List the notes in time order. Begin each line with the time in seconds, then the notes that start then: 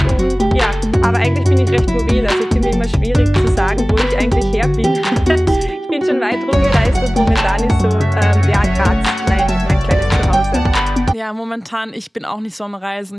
Already playing: F#1 F#2 E4
0.00 C#3
0.09 kick, closed hi-hat
0.19 F#3 F#4, closed hi-hat
0.30 closed hi-hat
0.40 A3 G4, closed hi-hat
0.51 F#1, kick
0.61 A4, clap, closed hi-hat
0.72 closed hi-hat
0.82 A3, closed hi-hat
0.93 F#2 F#4, kick, closed hi-hat
1.04 F#3, closed hi-hat
1.15 closed hi-hat
1.24 C#3 E4, closed hi-hat
1.36 closed hi-hat
1.45 F#2 F#4, closed hi-hat
1.57 closed hi-hat
1.67 C#3 F#4, closed hi-hat
1.78 F#1, kick, closed hi-hat
1.88 F#3 E4, closed hi-hat
1.99 C#2, closed hi-hat
2.09 F#1 A3 F#4, kick, closed hi-hat
2.30 F#4, clap, closed hi-hat
2.41 closed hi-hat
2.51 F#1 A3, kick, closed hi-hat
2.63 G4, closed hi-hat
2.73 F#3 A4, closed hi-hat
2.84 closed hi-hat
2.94 F#1 C#3, kick, closed hi-hat
3.05 closed hi-hat
3.15 G1 G2 D4, kick, closed hi-hat
3.26 closed hi-hat
3.36 G1 D3 F#4, kick, clap, closed hi-hat
3.47 G1, kick, closed hi-hat
3.57 G3 G4, closed hi-hat
3.68 closed hi-hat
3.78 B3 A4, closed hi-hat
3.89 G1, kick
3.99 B4, clap, closed hi-hat
4.10 closed hi-hat
4.20 B3, closed hi-hat
4.32 G1 G4, kick, closed hi-hat
4.41 G3, closed hi-hat
4.53 closed hi-hat
4.63 D3 F#4, closed hi-hat
4.74 B1, closed hi-hat
4.84 E3 G4, closed hi-hat
4.95 closed hi-hat
5.04 G3 G4, clap, closed hi-hat
5.16 E2, kick, closed hi-hat
5.26 B3 F#4, closed hi-hat
5.37 closed hi-hat
5.47 E1 E4 G4, kick, closed hi-hat, open hi-hat
5.54 closed hi-hat
5.61 closed hi-hat
5.68 G4
5.89 E4
6.01 F#4
6.10 B3
6.32 G3 E4
6.52 F#1 C#2 F#2 A2 F#3 A3 C#4 F#4 C#5, kick, closed hi-hat
6.64 closed hi-hat
6.74 F#1 C#3 E5, kick, clap, closed hi-hat
6.85 kick, closed hi-hat
6.95 F#3 F#5, closed hi-hat
7.06 closed hi-hat
7.16 A3 D5 G5, closed hi-hat
7.27 F#1, kick
7.37 A5, clap, closed hi-hat
7.49 closed hi-hat
7.58 A3, closed hi-hat
7.69 F#2 F#5, kick, closed hi-hat
7.80 F#3, closed hi-hat
7.91 closed hi-hat
8.00 C#3 E5, closed hi-hat
8.12 closed hi-hat
8.21 F#2 F#5, closed hi-hat
8.33 closed hi-hat
8.43 C#3 F#5, closed hi-hat
8.54 F#1, kick, closed hi-hat
8.64 F#3 C#5 E5, closed hi-hat
8.75 C#2, closed hi-hat
8.85 F#1 A3 F#5, kick, closed hi-hat
9.06 F#5, clap, closed hi-hat
9.18 closed hi-hat
9.27 F#1 A3, kick, closed hi-hat
9.39 G5, closed hi-hat
9.49 F#3 E5 A5, closed hi-hat
9.60 closed hi-hat
9.70 F#1 C#3 D5, kick, closed hi-hat
9.81 closed hi-hat
9.91 G1 B1 G2 D3 B3 D4 G4 D5, kick, closed hi-hat
10.02 closed hi-hat
10.12 G1 D3 F#5, kick, clap, closed hi-hat
10.23 kick, closed hi-hat
10.33 G3 G5, closed hi-hat
10.44 closed hi-hat
10.54 D2 B3 F#5 A5, closed hi-hat
10.65 G1, kick
10.75 B5, clap, closed hi-hat
10.87 closed hi-hat
10.96 B3, closed hi-hat
11.08 G1 G5, kick, closed hi-hat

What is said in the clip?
Und ja, aber eigentlich bin ich recht mobil. Also es ist mir immer schwierig zu sagen, wo ich eigentlich her bin. ich bin schon weit rumgereist und momentan ist so, ähm, ja, Graz mein, mein kleines Zuhause. Ja, momentan, ich bin auch nicht so am Reisen.